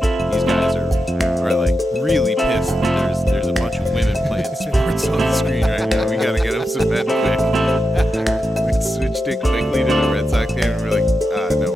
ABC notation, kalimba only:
X:1
M:4/4
L:1/16
Q:"Swing 16ths" 1/4=102
K:Flyd
V:1 name="Kalimba"
A2 c2 e2 f2 e2 c2 A2 c2 | e2 f2 e2 c2 f2 c2 e2 f2 | G2 A2 c2 e2 c2 A2 G z A2 | c2 e2 c2 A2 e z e2 G z c2 |
A2 c2 d2 f2 d2 c2 A z c2 |]